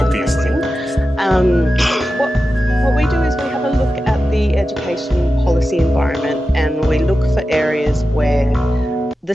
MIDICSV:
0, 0, Header, 1, 5, 480
1, 0, Start_track
1, 0, Tempo, 689655
1, 912, Time_signature, 4, 2, 24, 8
1, 6358, End_track
2, 0, Start_track
2, 0, Title_t, "Flute"
2, 0, Program_c, 0, 73
2, 0, Note_on_c, 0, 88, 92
2, 175, Note_off_c, 0, 88, 0
2, 188, Note_on_c, 0, 92, 82
2, 553, Note_off_c, 0, 92, 0
2, 1056, Note_on_c, 0, 90, 77
2, 1141, Note_off_c, 0, 90, 0
2, 1147, Note_on_c, 0, 92, 76
2, 1365, Note_off_c, 0, 92, 0
2, 1397, Note_on_c, 0, 93, 82
2, 1757, Note_off_c, 0, 93, 0
2, 1771, Note_on_c, 0, 92, 87
2, 2088, Note_off_c, 0, 92, 0
2, 2110, Note_on_c, 0, 90, 89
2, 2474, Note_off_c, 0, 90, 0
2, 6358, End_track
3, 0, Start_track
3, 0, Title_t, "Vibraphone"
3, 0, Program_c, 1, 11
3, 0, Control_c, 1, 64, 127
3, 0, Note_on_c, 1, 61, 74
3, 0, Note_on_c, 1, 68, 69
3, 0, Note_on_c, 1, 71, 69
3, 0, Note_on_c, 1, 73, 75
3, 0, Note_on_c, 1, 75, 72
3, 0, Note_on_c, 1, 76, 85
3, 145, Note_off_c, 1, 61, 0
3, 148, Note_off_c, 1, 68, 0
3, 150, Note_off_c, 1, 71, 0
3, 152, Note_off_c, 1, 75, 0
3, 155, Note_off_c, 1, 76, 0
3, 187, Note_on_c, 1, 61, 75
3, 191, Note_on_c, 1, 68, 64
3, 196, Note_on_c, 1, 71, 60
3, 200, Note_on_c, 1, 75, 68
3, 205, Note_on_c, 1, 76, 80
3, 762, Note_off_c, 1, 61, 0
3, 764, Note_off_c, 1, 68, 0
3, 767, Note_off_c, 1, 71, 0
3, 769, Note_off_c, 1, 75, 0
3, 771, Note_off_c, 1, 76, 0
3, 912, Note_on_c, 1, 59, 75
3, 915, Note_on_c, 1, 66, 69
3, 920, Control_c, 1, 64, 0
3, 920, Note_on_c, 1, 69, 69
3, 924, Note_off_c, 1, 73, 0
3, 924, Note_on_c, 1, 73, 71
3, 929, Note_on_c, 1, 75, 83
3, 1043, Control_c, 1, 64, 127
3, 1658, Note_off_c, 1, 59, 0
3, 1660, Note_off_c, 1, 66, 0
3, 1662, Note_off_c, 1, 69, 0
3, 1664, Note_off_c, 1, 73, 0
3, 1667, Note_off_c, 1, 75, 0
3, 1860, Note_on_c, 1, 59, 85
3, 1864, Note_on_c, 1, 66, 67
3, 1868, Note_on_c, 1, 69, 70
3, 1873, Note_on_c, 1, 73, 72
3, 1877, Note_on_c, 1, 78, 89
3, 2063, Note_off_c, 1, 59, 0
3, 2065, Note_off_c, 1, 66, 0
3, 2067, Note_off_c, 1, 69, 0
3, 2069, Note_off_c, 1, 73, 0
3, 2072, Note_off_c, 1, 78, 0
3, 2118, Note_on_c, 1, 59, 70
3, 2122, Note_on_c, 1, 66, 67
3, 2127, Note_on_c, 1, 69, 59
3, 2131, Note_on_c, 1, 73, 65
3, 2136, Note_on_c, 1, 75, 77
3, 2688, Note_off_c, 1, 59, 0
3, 2690, Note_off_c, 1, 66, 0
3, 2692, Note_off_c, 1, 69, 0
3, 2694, Note_off_c, 1, 73, 0
3, 2697, Note_off_c, 1, 75, 0
3, 2814, Note_on_c, 1, 61, 75
3, 2818, Note_on_c, 1, 68, 70
3, 2823, Note_on_c, 1, 71, 63
3, 2827, Note_on_c, 1, 75, 77
3, 2831, Note_on_c, 1, 76, 86
3, 2841, Control_c, 1, 64, 0
3, 2945, Control_c, 1, 64, 127
3, 3569, Note_off_c, 1, 61, 0
3, 3571, Note_off_c, 1, 68, 0
3, 3573, Note_off_c, 1, 71, 0
3, 3576, Note_off_c, 1, 75, 0
3, 3578, Note_off_c, 1, 76, 0
3, 3786, Note_on_c, 1, 61, 72
3, 3790, Note_on_c, 1, 68, 71
3, 3795, Note_on_c, 1, 71, 69
3, 3799, Note_on_c, 1, 75, 71
3, 3804, Note_on_c, 1, 76, 84
3, 3986, Note_off_c, 1, 61, 0
3, 3988, Note_off_c, 1, 68, 0
3, 3990, Note_off_c, 1, 71, 0
3, 3993, Note_off_c, 1, 75, 0
3, 3995, Note_off_c, 1, 76, 0
3, 4029, Note_on_c, 1, 61, 76
3, 4034, Note_on_c, 1, 68, 66
3, 4038, Note_on_c, 1, 71, 60
3, 4042, Note_on_c, 1, 75, 67
3, 4047, Note_on_c, 1, 76, 81
3, 4603, Note_off_c, 1, 61, 0
3, 4606, Note_off_c, 1, 68, 0
3, 4608, Note_off_c, 1, 71, 0
3, 4609, Note_off_c, 1, 75, 0
3, 4612, Note_off_c, 1, 76, 0
3, 4753, Note_on_c, 1, 59, 73
3, 4757, Note_on_c, 1, 66, 72
3, 4759, Control_c, 1, 64, 0
3, 4761, Note_on_c, 1, 69, 69
3, 4766, Note_on_c, 1, 73, 71
3, 4770, Note_on_c, 1, 75, 79
3, 4893, Control_c, 1, 64, 127
3, 5498, Note_off_c, 1, 59, 0
3, 5500, Note_off_c, 1, 66, 0
3, 5503, Note_off_c, 1, 69, 0
3, 5505, Note_off_c, 1, 73, 0
3, 5507, Note_off_c, 1, 75, 0
3, 5698, Note_on_c, 1, 59, 84
3, 5702, Note_on_c, 1, 66, 64
3, 5707, Note_on_c, 1, 69, 68
3, 5711, Note_on_c, 1, 73, 69
3, 5716, Note_on_c, 1, 78, 86
3, 5902, Note_off_c, 1, 59, 0
3, 5904, Note_off_c, 1, 66, 0
3, 5906, Note_off_c, 1, 69, 0
3, 5909, Note_off_c, 1, 73, 0
3, 5911, Note_off_c, 1, 78, 0
3, 5957, Note_on_c, 1, 59, 74
3, 5961, Note_on_c, 1, 66, 68
3, 5966, Note_on_c, 1, 69, 59
3, 5971, Note_on_c, 1, 73, 65
3, 5975, Note_on_c, 1, 75, 74
3, 6358, Note_off_c, 1, 59, 0
3, 6358, Note_off_c, 1, 66, 0
3, 6358, Note_off_c, 1, 69, 0
3, 6358, Note_off_c, 1, 73, 0
3, 6358, Note_off_c, 1, 75, 0
3, 6358, End_track
4, 0, Start_track
4, 0, Title_t, "Fingered electric bass"
4, 0, Program_c, 2, 33
4, 0, Note_on_c, 2, 35, 93
4, 76, Note_off_c, 2, 35, 0
4, 189, Note_on_c, 2, 37, 95
4, 371, Note_off_c, 2, 37, 0
4, 674, Note_on_c, 2, 37, 97
4, 784, Note_off_c, 2, 37, 0
4, 913, Note_on_c, 2, 35, 115
4, 1275, Note_off_c, 2, 35, 0
4, 1635, Note_on_c, 2, 33, 102
4, 2110, Note_off_c, 2, 33, 0
4, 2110, Note_on_c, 2, 35, 99
4, 2292, Note_off_c, 2, 35, 0
4, 2599, Note_on_c, 2, 35, 100
4, 2707, Note_off_c, 2, 35, 0
4, 2834, Note_on_c, 2, 37, 105
4, 3196, Note_off_c, 2, 37, 0
4, 3554, Note_on_c, 2, 35, 94
4, 3916, Note_off_c, 2, 35, 0
4, 4030, Note_on_c, 2, 37, 98
4, 4212, Note_off_c, 2, 37, 0
4, 4513, Note_on_c, 2, 37, 96
4, 4623, Note_off_c, 2, 37, 0
4, 4753, Note_on_c, 2, 35, 115
4, 5115, Note_off_c, 2, 35, 0
4, 5474, Note_on_c, 2, 33, 97
4, 5949, Note_off_c, 2, 33, 0
4, 5949, Note_on_c, 2, 35, 100
4, 6131, Note_off_c, 2, 35, 0
4, 6358, End_track
5, 0, Start_track
5, 0, Title_t, "Cajon"
5, 188, Note_on_c, 9, 36, 98
5, 257, Note_off_c, 9, 36, 0
5, 437, Note_on_c, 9, 38, 106
5, 507, Note_off_c, 9, 38, 0
5, 670, Note_on_c, 9, 38, 37
5, 740, Note_off_c, 9, 38, 0
5, 912, Note_on_c, 9, 36, 122
5, 981, Note_off_c, 9, 36, 0
5, 1151, Note_on_c, 9, 38, 30
5, 1221, Note_off_c, 9, 38, 0
5, 1396, Note_on_c, 9, 38, 117
5, 1465, Note_off_c, 9, 38, 0
5, 1633, Note_on_c, 9, 36, 94
5, 1703, Note_off_c, 9, 36, 0
5, 1864, Note_on_c, 9, 38, 52
5, 1934, Note_off_c, 9, 38, 0
5, 2108, Note_on_c, 9, 36, 102
5, 2177, Note_off_c, 9, 36, 0
5, 2357, Note_on_c, 9, 38, 105
5, 2427, Note_off_c, 9, 38, 0
5, 2597, Note_on_c, 9, 36, 100
5, 2667, Note_off_c, 9, 36, 0
5, 2832, Note_on_c, 9, 36, 122
5, 2901, Note_off_c, 9, 36, 0
5, 3071, Note_on_c, 9, 38, 29
5, 3141, Note_off_c, 9, 38, 0
5, 3316, Note_on_c, 9, 38, 114
5, 3386, Note_off_c, 9, 38, 0
5, 3553, Note_on_c, 9, 36, 92
5, 3623, Note_off_c, 9, 36, 0
5, 3785, Note_on_c, 9, 38, 52
5, 3855, Note_off_c, 9, 38, 0
5, 4028, Note_on_c, 9, 36, 98
5, 4097, Note_off_c, 9, 36, 0
5, 4278, Note_on_c, 9, 38, 107
5, 4347, Note_off_c, 9, 38, 0
5, 4510, Note_on_c, 9, 38, 36
5, 4580, Note_off_c, 9, 38, 0
5, 4752, Note_on_c, 9, 36, 122
5, 4821, Note_off_c, 9, 36, 0
5, 4991, Note_on_c, 9, 38, 30
5, 5061, Note_off_c, 9, 38, 0
5, 5236, Note_on_c, 9, 38, 117
5, 5306, Note_off_c, 9, 38, 0
5, 5473, Note_on_c, 9, 36, 90
5, 5542, Note_off_c, 9, 36, 0
5, 5703, Note_on_c, 9, 38, 52
5, 5773, Note_off_c, 9, 38, 0
5, 5947, Note_on_c, 9, 36, 100
5, 6017, Note_off_c, 9, 36, 0
5, 6197, Note_on_c, 9, 38, 46
5, 6267, Note_off_c, 9, 38, 0
5, 6358, End_track
0, 0, End_of_file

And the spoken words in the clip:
obviously, and amazing. Obviously. Um, what what we do is we have a look at the education policy environment and we look for areas where the